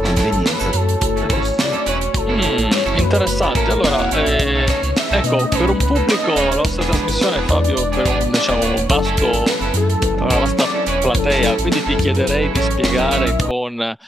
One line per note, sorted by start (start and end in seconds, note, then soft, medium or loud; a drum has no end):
0.00 0.23 F#1 medium
0.00 0.69 A3 medium
0.00 0.69 E4 medium
0.00 0.16 E4 medium
0.00 0.69 F#4 medium
0.00 0.18 A4 medium
0.00 0.16 A4 medium
0.00 0.70 C#5 medium
0.04 0.15 C#4 medium
0.04 snare soft
0.16 0.30 C#4 medium
0.16 0.31 E4 medium
0.16 0.30 A4 medium
0.16 0.49 A4 medium
0.16 kick medium
0.16 snare soft
0.16 closed hi-hat medium
0.32 0.42 G#1 medium
0.32 muted clean electric guitar stroke soft
0.32 closed hi-hat soft
0.44 0.77 B4 medium
0.44 muted clean electric guitar stroke soft
0.44 snare medium
0.60 0.71 F#1 medium
0.60 0.72 C#4 medium
0.60 0.72 E4 medium
0.60 0.72 A4 medium
0.60 closed hi-hat soft
0.73 0.96 F#2 loud
0.73 0.99 A3 medium
0.73 1.00 E4 medium
0.73 1.00 F#4 medium
0.73 1.34 A4 medium
0.73 1.00 C#5 medium
0.73 muted clean electric guitar stroke soft
0.73 closed hi-hat medium
0.88 muted clean electric guitar stroke soft
0.88 closed hi-hat medium
1.01 1.24 F#1 medium
1.01 2.08 A3 medium
1.01 2.08 E4 medium
1.01 2.08 F#4 medium
1.01 2.08 C#5 medium
1.01 muted clean electric guitar stroke soft
1.01 kick medium
1.01 closed hi-hat medium
1.16 1.28 C#4 soft
1.16 1.28 E4 soft
1.16 1.28 A4 medium
1.16 closed hi-hat soft
1.29 1.52 G#1 medium
1.29 1.47 C#4 medium
1.29 1.44 E4 medium
1.29 1.43 A4 medium
1.29 1.62 C#5 loud
1.29 kick medium
1.29 closed hi-hat medium
1.45 muted clean electric guitar stroke soft
1.45 closed hi-hat soft
1.57 1.87 D5 loud
1.57 muted clean electric guitar stroke soft
1.57 snare medium
1.73 1.84 C#4 soft
1.73 1.85 E4 soft
1.73 1.84 A4 medium
1.73 closed hi-hat soft
1.85 2.08 E1 medium
1.85 2.03 C#4 medium
1.85 2.01 E4 medium
1.85 2.01 B4 medium
1.85 2.18 C#5 medium
1.85 closed hi-hat medium
2.01 muted clean electric guitar stroke soft
2.01 closed hi-hat medium
2.13 2.48 F#1 loud
2.13 2.41 A3 medium
2.13 2.41 E4 medium
2.13 2.41 F#4 medium
2.13 2.44 A4 medium
2.13 2.41 C#5 medium
2.13 muted clean electric guitar stroke soft
2.13 kick loud
2.13 closed hi-hat medium
2.29 2.41 C#4 medium
2.29 2.42 E4 medium
2.29 2.42 A4 medium
2.42 2.95 A3 medium
2.42 2.56 C#4 medium
2.42 2.95 E4 medium
2.42 2.56 E4 medium
2.42 2.96 F#4 medium
2.42 2.56 A4 medium
2.42 2.74 A4 medium
2.42 2.96 C#5 medium
2.42 closed hi-hat medium
2.58 2.68 A1 medium
2.58 muted clean electric guitar stroke soft
2.58 closed hi-hat medium
2.70 3.03 C#5 loud
2.70 muted clean electric guitar stroke soft
2.70 snare loud
2.85 2.96 F#1 medium
2.85 2.97 C#4 medium
2.85 2.98 E4 medium
2.85 2.98 A4 medium
2.85 closed hi-hat soft
2.98 3.21 F#2 medium
2.98 3.83 A3 medium
2.98 3.81 E4 medium
2.98 3.82 F#4 medium
2.98 3.56 B4 loud
2.98 3.82 C#5 medium
2.98 muted clean electric guitar stroke soft
2.98 kick medium
2.98 closed hi-hat medium
3.14 muted clean electric guitar stroke soft
3.14 closed hi-hat soft
3.27 3.49 F#1 medium
3.27 muted clean electric guitar stroke soft
3.27 closed hi-hat medium
3.42 3.53 C#4 soft
3.42 3.54 E4 medium
3.42 3.53 A4 medium
3.42 closed hi-hat soft
3.55 3.77 A1 medium
3.55 3.72 C#4 medium
3.55 3.70 E4 medium
3.55 3.69 A4 medium
3.55 3.87 A#4 medium
3.55 kick medium
3.55 closed hi-hat medium
3.70 muted clean electric guitar stroke soft
3.70 closed hi-hat soft
3.82 3.95 F#1 loud
3.82 4.36 A#3 medium
3.82 4.36 E4 medium
3.82 4.36 F#4 medium
3.82 4.37 C#5 medium
3.82 4.14 F#5 loud
3.82 muted clean electric guitar stroke soft
3.82 snare medium
3.98 4.08 E1 medium
3.98 4.10 C#4 soft
3.98 4.10 E4 medium
3.98 4.10 A#4 medium
3.98 closed hi-hat soft
4.11 4.23 G#1 medium
4.11 4.28 C#4 medium
4.11 4.27 E4 medium
4.11 4.27 C#5 medium
4.11 4.43 E5 medium
4.11 closed hi-hat medium
4.26 4.37 A#1 medium
4.26 muted clean electric guitar stroke soft
4.26 closed hi-hat medium
4.39 4.74 B1 loud
4.39 5.19 A3 medium
4.39 5.19 C#4 medium
4.39 4.46 D4 soft
4.39 5.20 B4 medium
4.39 4.69 C#5 loud
4.39 muted clean electric guitar stroke soft
4.39 kick loud
4.39 closed hi-hat medium
4.46 5.23 D#4 medium
4.55 4.66 C#4 medium
4.55 4.67 D#4 medium
4.55 4.68 A4 medium
4.67 4.81 C#4 medium
4.67 4.82 D#4 medium
4.67 4.82 A4 medium
4.67 4.95 C#5 medium
4.67 kick medium
4.67 snare soft
4.67 closed hi-hat medium
4.83 4.93 C#2 medium
4.83 muted clean electric guitar stroke soft
4.83 closed hi-hat soft
4.96 5.24 E5 medium
4.96 muted clean electric guitar stroke soft
4.96 snare loud
5.11 5.21 B1 medium
5.11 5.23 C#4 medium
5.11 5.24 D#4 medium
5.11 5.24 A4 medium
5.11 closed hi-hat soft
5.23 5.46 B2 loud
5.23 5.50 A3 medium
5.23 5.50 C#4 medium
5.23 5.51 D#4 medium
5.23 5.51 B4 medium
5.23 5.56 D#5 loud
5.23 muted clean electric guitar stroke soft
5.23 closed hi-hat medium
5.39 muted clean electric guitar stroke soft
5.39 closed hi-hat soft
5.51 5.74 B1 medium
5.51 6.58 A3 medium
5.51 6.58 C#4 medium
5.51 5.69 C#4 medium
5.51 6.58 D#4 medium
5.51 5.67 D#4 medium
5.51 5.66 A4 medium
5.51 6.59 B4 medium
5.51 5.81 B4 medium
5.51 kick medium
5.51 closed hi-hat medium
5.67 muted clean electric guitar stroke soft
5.67 closed hi-hat soft
5.80 6.02 C#2 medium
5.80 6.13 B4 medium
5.80 muted clean electric guitar stroke soft
5.80 kick medium
5.80 closed hi-hat medium
5.95 6.07 C#4 soft
5.95 6.07 D#4 medium
5.95 6.07 A4 medium
5.95 closed hi-hat soft
6.08 6.40 D#5 loud
6.08 muted clean electric guitar stroke soft
6.08 snare loud
6.23 6.35 C#4 soft
6.23 6.35 D#4 medium
6.23 6.35 A4 medium
6.36 6.58 D#1 medium
6.36 6.53 C#4 medium
6.36 6.51 D#4 medium
6.36 6.51 B4 medium
6.36 6.62 C#5 medium
6.36 closed hi-hat medium
6.51 muted clean electric guitar stroke soft
6.51 closed hi-hat medium
6.60 6.91 G#3 medium
6.60 6.91 D4 medium
6.60 6.69 A#4 medium
6.60 muted clean electric guitar stroke soft
6.65 6.99 E1 loud
6.65 6.91 E4 medium
6.65 6.91 B4 medium
6.65 7.53 B4 medium
6.65 kick loud
6.65 closed hi-hat medium
6.79 6.91 B3 medium
6.79 6.92 D4 medium
6.79 6.92 G#4 medium
6.79 snare soft
6.92 7.46 G#3 medium
6.92 7.06 B3 medium
6.92 7.46 D4 medium
6.92 7.06 D4 medium
6.92 7.46 E4 medium
6.92 7.07 G#4 medium
6.92 7.46 B4 medium
6.92 kick medium
6.92 snare soft
6.92 closed hi-hat medium
7.08 7.18 G#1 medium
7.08 muted clean electric guitar stroke soft
7.08 closed hi-hat medium
7.20 muted clean electric guitar stroke soft
7.20 snare loud
7.36 7.46 E1 medium
7.36 7.47 B3 medium
7.36 7.48 D4 medium
7.36 7.48 G#4 medium
7.48 7.71 E2 loud
7.48 8.55 G#3 medium
7.48 8.56 D4 medium
7.48 8.56 E4 medium
7.48 8.56 B4 medium
7.48 8.35 D5 loud
7.48 kick medium
7.48 closed hi-hat medium
7.64 muted clean electric guitar stroke soft
7.64 closed hi-hat soft
7.77 7.99 E1 medium
7.77 muted clean electric guitar stroke soft
7.77 closed hi-hat medium
7.92 8.04 B3 soft
7.92 8.04 D4 medium
7.92 8.04 G#4 medium
7.92 closed hi-hat soft
8.05 8.28 G#1 loud
8.05 8.22 B3 medium
8.05 8.20 D4 medium
8.05 8.19 G#4 medium
8.05 kick medium
8.05 closed hi-hat medium
8.20 muted clean electric guitar stroke soft
8.20 closed hi-hat soft
8.34 8.65 D5 medium
8.34 muted clean electric guitar stroke soft
8.34 snare medium
8.48 8.59 E1 medium
8.48 8.60 B3 soft
8.48 8.60 D4 soft
8.48 8.60 G#4 medium
8.48 closed hi-hat soft
8.61 8.73 D1 medium
8.61 8.79 B3 medium
8.61 8.77 D4 medium
8.61 8.77 B4 medium
8.61 8.91 C#5 medium
8.61 closed hi-hat medium
8.77 8.87 E1 medium
8.77 muted clean electric guitar stroke soft
8.77 closed hi-hat medium
8.89 9.24 F#1 medium
8.89 9.69 F#3 medium
8.89 9.70 C#4 medium
8.89 9.70 E4 medium
8.89 9.70 A4 medium
8.89 9.17 A4 medium
8.89 muted clean electric guitar stroke soft
8.89 kick loud
8.89 closed hi-hat medium
9.05 9.17 C#4 medium
9.05 9.17 E4 medium
9.05 9.18 A4 medium
9.05 closed hi-hat soft
9.17 9.31 C#4 medium
9.17 9.32 E4 medium
9.17 9.32 A4 medium
9.17 9.50 A4 medium
9.17 kick medium
9.17 closed hi-hat medium
9.33 9.43 G#1 medium
9.33 muted clean electric guitar stroke soft
9.33 closed hi-hat medium
9.46 9.75 B4 medium
9.46 muted clean electric guitar stroke soft
9.46 snare medium
9.61 9.71 F#1 medium
9.61 9.73 C#4 medium
9.61 9.74 E4 medium
9.61 9.74 A4 medium
9.61 closed hi-hat soft
9.73 9.96 F#2 loud
9.73 10.00 F#3 medium
9.73 10.00 C#4 medium
9.73 10.01 E4 medium
9.73 10.01 A4 medium
9.73 muted clean electric guitar stroke soft
9.73 closed hi-hat medium
9.77 10.34 A4 loud
9.90 muted clean electric guitar stroke soft
9.90 closed hi-hat soft
10.01 10.25 F#1 medium
10.01 11.08 F#3 medium
10.01 11.09 C#4 medium
10.01 11.09 E4 medium
10.01 11.09 B4 medium
10.01 muted clean electric guitar stroke soft
10.01 kick medium
10.01 closed hi-hat medium
10.18 muted clean electric guitar stroke soft
10.30 10.53 G#1 medium
10.30 10.47 C#4 medium
10.30 10.46 E4 medium
10.30 10.45 A4 medium
10.30 10.60 C#5 medium
10.30 kick medium
10.30 closed hi-hat medium
10.46 muted clean electric guitar stroke soft
10.46 closed hi-hat soft
10.59 10.86 D5 medium
10.59 muted clean electric guitar stroke soft
10.59 snare loud
10.74 10.85 C#4 soft
10.74 10.86 E4 soft
10.74 10.85 A4 medium
10.86 11.09 E1 medium
10.86 11.04 C#4 medium
10.86 11.01 E4 medium
10.86 11.01 B4 medium
10.86 11.18 C#5 medium
10.86 closed hi-hat medium
11.01 muted clean electric guitar stroke soft
11.01 closed hi-hat medium
11.13 11.49 F#1 loud
11.13 11.41 F#3 medium
11.13 11.41 C#4 medium
11.13 11.41 E4 medium
11.13 11.42 A4 medium
11.13 11.44 A4 medium
11.13 muted clean electric guitar stroke soft
11.13 kick loud
11.13 closed hi-hat medium
11.30 11.41 C#4 medium
11.30 11.42 E4 medium
11.30 11.43 A4 medium
11.30 snare soft
11.30 closed hi-hat soft
11.42 11.96 F#3 medium
11.42 11.96 C#4 medium
11.42 11.56 C#4 medium
11.42 11.96 E4 medium
11.42 11.57 E4 medium
11.42 11.96 A4 medium
11.42 11.57 A4 medium
11.42 12.18 A4 medium
11.42 snare soft
11.42 closed hi-hat medium
11.58 11.68 A1 medium
11.58 muted clean electric guitar stroke soft
11.58 closed hi-hat medium
11.71 muted clean electric guitar stroke soft
11.71 snare loud
11.86 11.96 F#1 medium
11.86 11.98 C#4 medium
11.86 11.98 E4 medium
11.86 11.98 A4 medium
11.98 12.21 F#2 medium
11.98 12.82 F#3 medium
11.98 12.82 C#4 medium
11.98 12.83 E4 medium
11.98 12.07 G#4 medium
11.98 muted clean electric guitar stroke soft
11.98 kick medium
11.98 closed hi-hat medium
12.06 12.87 A4 medium
12.14 12.56 B4 medium
12.14 muted clean electric guitar stroke soft
12.14 closed hi-hat soft
12.27 12.50 F#1 medium
12.27 muted clean electric guitar stroke soft
12.27 closed hi-hat medium
12.42 12.54 C#4 soft
12.42 12.54 E4 soft
12.42 12.54 A4 medium
12.55 12.78 A1 medium
12.55 12.72 C#4 medium
12.55 12.70 E4 medium
12.55 12.69 A4 medium
12.55 12.83 C#5 medium
12.55 kick medium
12.55 closed hi-hat medium
12.70 muted clean electric guitar stroke soft
12.70 closed hi-hat soft
12.83 12.95 F#1 medium
12.83 13.37 F#3 medium
12.83 13.37 C#4 medium
12.83 13.37 E4 medium
12.83 13.37 A#4 medium
12.83 12.97 C#5 medium
12.83 muted clean electric guitar stroke soft
12.83 snare loud
12.98 13.09 E1 medium
12.98 13.10 C#4 soft
12.98 13.11 E4 medium
12.98 13.10 A#4 medium
12.98 closed hi-hat soft
13.11 13.24 G#1 medium
13.11 13.29 C#4 medium
13.11 13.26 E4 medium
13.11 13.26 C#5 medium
13.11 13.39 E5 medium
13.11 closed hi-hat medium
13.27 13.37 A#1 medium
13.27 muted clean electric guitar stroke soft
13.27 closed hi-hat medium
13.39 13.51 B1 loud
13.39 13.51 A3 medium
13.39 13.51 C#4 medium
13.39 13.51 D#4 medium
13.39 13.51 B4 medium
13.39 13.51 D#5 medium
13.39 muted clean electric guitar stroke soft
13.39 kick loud
13.39 closed hi-hat medium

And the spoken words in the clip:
convenienza del costruire. Mm, interessante. Allora, ehm, ecco, per un pubblico, la nostra trasmissione, Fabio, per un, diciamo, un vasto, una vasta platea, quindi ti chiederei di spiegare con,